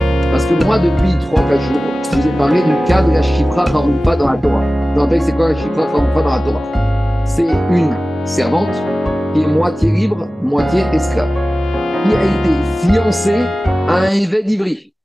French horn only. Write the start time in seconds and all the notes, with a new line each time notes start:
Already playing: F4
0.61 D#4
1.36 C#4
2.13 B3
2.89 C#4
3.27 D#4
3.67 F4
4.43 C#4
7.53 D#4
10.59 F4
12.88 G#4
13.66 F#4